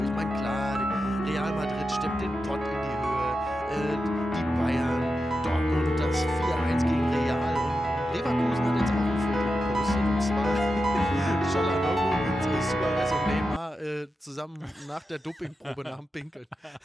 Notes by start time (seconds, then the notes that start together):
Already playing: C#2 G#2
0.01 C#4
0.16 G#4
0.31 E5
0.46 C#5
0.61 G#5
0.75 E6
0.90 C2
1.05 C3
1.19 F#4
1.35 G#4
1.49 D#5
1.63 F#5
1.78 G#5
1.92 D#6
2.06 C#2
2.20 G#2
2.34 E4
2.48 G#4
2.61 C#5
2.75 E5
2.89 G#5
3.03 C#6
3.19 G#5
3.33 E5
3.47 C#5
3.62 G#4
3.76 G#2
3.90 E4
4.04 G#2
4.18 E4
4.32 E2
4.46 B2
4.60 E4
4.74 G#4
4.88 B4
5.02 E5
5.17 G#5
5.31 B5
5.45 D#2
5.58 D#3
5.72 F#4
5.87 A4
6.00 B4
6.14 F#5
6.28 A5
6.42 B5
6.56 E2
6.70 B2
6.84 E4
6.98 G#4
7.13 B4
7.28 E5
7.41 G#5
7.55 B5
7.70 G#5
7.84 E5
7.97 B4
8.11 G#4
8.25 B2
8.39 E4
8.52 B2
8.65 E4
8.79 C#2
8.93 G#2
9.07 E4
9.20 G#4
9.33 B4
9.47 E5
9.61 G#5
9.75 B5
9.88 C#2
10.02 G#2
10.16 F4
10.30 G#4
10.44 B4
10.58 F5
10.70 G#5
10.84 B5
10.97 F#2
11.11 C#3
11.26 E4
11.41 F#4
11.55 A4
11.69 E5
11.83 F#5
11.97 A5
12.11 B1
12.26 F#2
12.39 D#4
12.54 F#4
12.68 B4
12.83 D#5
12.97 F#5
13.11 B5
13.25 C#2
13.39 G#2
13.53 C#4